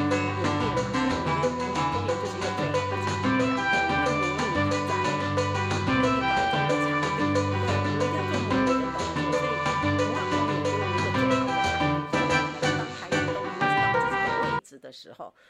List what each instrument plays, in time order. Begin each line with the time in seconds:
Already playing: upright bass G2, grand piano D3 D4 D5
0.11 baritone saxophone F#3, cowbell, high conga, low agogo, long guiro, maracas
0.28 grand piano F#3 F#4 G4, high conga, low agogo
0.44 grand piano D3 D4 D5, baritone saxophone D3, cowbell, high conga, low timbale, short guiro, maracas
0.60 upright bass C2, grand piano E3 E4 G4, cowbell, low conga, low agogo, short guiro, maracas
0.77 cowbell, high conga, low conga, low agogo, long guiro, maracas
0.93 grand piano C3 C4 C5, baritone saxophone D3, high conga, maracas
1.09 upright bass E2, grand piano E3 E4 G4, cowbell, high conga, low timbale, low agogo, short guiro, maracas
1.26 baritone saxophone E3, cowbell, high conga, low agogo, short guiro, maracas
1.42 grand piano B2 B3 B4, cowbell, high conga, long guiro, maracas
1.59 baritone saxophone F#3, high conga, low agogo, maracas
1.75 grand piano D3 D4 E4, baritone saxophone E3, cowbell, high conga, low timbale, low agogo, short guiro, maracas
1.92 upright bass G2, cowbell, high conga, short guiro, maracas
2.08 grand piano F#3 F#4 G4, cowbell, high conga, low agogo, long guiro, maracas
2.24 upright bass F#2, grand piano G3 F#4 G4, high conga, low agogo, maracas
2.41 upright bass G2, baritone saxophone F#3, cowbell, high conga, low timbale, low agogo, short guiro, maracas
2.58 grand piano D3 D4 D5, cowbell, high conga, short guiro, maracas
2.74 trumpet section B4 B5, cowbell, high conga, low agogo, long guiro, maracas
2.90 grand piano G3 F#4 G4, trumpet section B4 B5, high conga, low agogo
3.07 cowbell, high conga, low timbale, short guiro, maracas
3.23 upright bass C2, grand piano C3 C4 C5, trumpet section D5 D6, cowbell, low conga, low agogo, short guiro, maracas
3.39 trumpet section E5 E6, cowbell, high conga, low conga, low agogo, long guiro, maracas
3.56 grand piano E3 E4 G4, trumpet section G4 G5, high conga, maracas
3.72 upright bass E2, cowbell, high conga, low timbale, low agogo, short guiro, maracas
3.89 grand piano D3 D4 D5, cowbell, high conga, low agogo, short guiro, maracas
4.06 grand piano D3 D4 D5, trumpet section D5 D6, cowbell, high conga, long guiro, maracas
4.23 high conga, low agogo, maracas
4.38 grand piano G3 G4 B4, cowbell, high conga, low timbale, low agogo, short guiro, maracas
4.54 upright bass G2, grand piano D3 D4 D5, trumpet section D5 D6, cowbell, high conga, short guiro, maracas
4.71 trumpet section B4 B5, cowbell, high conga, low agogo, long guiro, maracas
4.88 grand piano F#3 F#4 G4, trumpet section B4 B5, high conga, low agogo, maracas
5.04 upright bass G2, grand piano D3 D4 D5, cowbell, high conga, low timbale, low agogo, short guiro, maracas
5.20 grand piano D3 D4 D5, cowbell, short guiro, maracas
5.37 trumpet section B4 B5, cowbell, high conga, low agogo, long guiro, maracas
5.53 grand piano G3 F#4 G4, trumpet section B4 B5, high conga, low agogo, maracas
5.70 cowbell, high conga, low timbale, short guiro, maracas
5.86 upright bass C2, grand piano C3 C4 C5, trumpet section D5 D6, cowbell, low conga, low agogo, short guiro, maracas
6.03 trumpet section E5 E6, cowbell, high conga, low conga, low agogo, long guiro, maracas
6.20 grand piano E3 E4 G4, trumpet section G4 G5, high conga
6.36 upright bass E2, cowbell, high conga, low timbale, low agogo, short guiro, maracas
6.53 grand piano D3 D4 D5, cowbell, high conga, low agogo, short guiro, maracas
6.69 grand piano D3 D4 D5, trumpet section D5 D6, cowbell, high conga, long guiro, maracas
6.86 high conga, low agogo
7.03 grand piano G3 G4 B4, cowbell, high conga, low timbale, low agogo, short guiro, maracas
7.18 upright bass G2, grand piano D3 D4 D5, trumpet section D5 D6, cowbell, high conga, short guiro, maracas
7.35 trumpet section B4 B5, cowbell, high conga, low agogo, maracas
7.51 grand piano F#3 F#4 G4, trumpet section B4 B5, high conga, low agogo
7.67 upright bass G2, grand piano D3 D4 D5, cowbell, high conga, low timbale, low agogo, short guiro, maracas
7.84 grand piano D3 D4 D5, cowbell, short guiro, maracas
8.00 trumpet section B4 B5, cowbell, high conga, low agogo, long guiro, maracas
8.17 grand piano G3 F#4 G4, trumpet section B4 B5, high conga, low agogo
8.33 cowbell, high conga, low timbale, short guiro, maracas
8.50 upright bass C2, grand piano C3 C4 C5, trumpet section D5 D6, cowbell, low conga, low agogo, short guiro, maracas
8.67 trumpet section E5 E6, cowbell, low agogo, long guiro, maracas
8.83 grand piano E3 E4 G4, high conga
8.99 upright bass E2, cowbell, high conga, low timbale, low agogo, short guiro, maracas
9.16 grand piano D3 D4 D5, cowbell, high conga, low agogo, short guiro, maracas
9.32 grand piano D3 D4 D5, trumpet section D5 D6, cowbell, high conga, long guiro, maracas
9.49 high conga, low agogo
9.66 grand piano G3 G4 B4, cowbell, high conga, low timbale, low agogo, short guiro, maracas
9.81 upright bass G2, grand piano D3 D4 D5, trumpet section D5 D6, cowbell, high conga, short guiro, maracas
9.98 trumpet section B4 B5, cowbell, high conga, low agogo, long guiro, maracas
10.15 grand piano F#3 F#4 G4, trumpet section B4 B5, high conga, low agogo, maracas
10.31 upright bass G2, grand piano D3 D4 D5, cowbell, high conga, low timbale, low agogo, short guiro, maracas
10.48 grand piano D3 D4 D5, cowbell, short guiro, maracas
10.64 trumpet section B4 B5, cowbell, high conga, low agogo, maracas
10.80 grand piano G3 F#4 G4, trumpet section B4 B5, high conga, low agogo
10.98 cowbell, high conga, low timbale, short guiro, maracas
11.13 upright bass C2, grand piano C3 C4 C5, trumpet section D5 D6, cowbell, low conga, low agogo, short guiro, maracas
11.30 trumpet section E5 E6, cowbell, high conga, low conga, low agogo, maracas
11.46 grand piano E3 E4 G4, trumpet section G4 G5, high conga, maracas
11.64 upright bass E2, cowbell, high conga, low timbale, low agogo, short guiro, maracas
11.80 grand piano D3 D4 D5, cowbell, high conga, low agogo, short guiro, maracas
12.13 upright bass E2, grand piano B3 D4 E4, trumpet section D5 E5 G5, cowbell, high conga, high timbale, long guiro, maracas
12.29 upright bass E2, grand piano B3 D4 E4, trumpet section D5 E5 G5, cowbell, high conga, high timbale, long guiro, maracas
12.62 upright bass G1, grand piano D4 F#4 G4, trumpet section D5 F#5 G5, cowbell, high conga, high timbale, long guiro, maracas
13.12 upright bass G1, grand piano D4 F#4 G4, trumpet section D5 F#5 G5, cowbell, high conga, high timbale, maracas
13.28 cowbell, high conga, low agogo, long guiro
13.44 grand piano F#3 F#4 G4, high conga, low agogo
13.61 grand piano D3 D4 D5, trumpet G4, cowbell, high conga, low timbale, short guiro
13.77 upright bass C2, grand piano E3 E4 G4, cowbell, low conga, low agogo, short guiro
13.94 trumpet A#4, cowbell, high conga, low agogo, long guiro
14.10 grand piano C3 C4 C5, trumpet G4, high conga
14.26 upright bass E2, grand piano E3 E4 G4, trumpet A#4, cowbell, high conga, low timbale, low agogo, short guiro
14.43 cowbell, high conga, low agogo, short guiro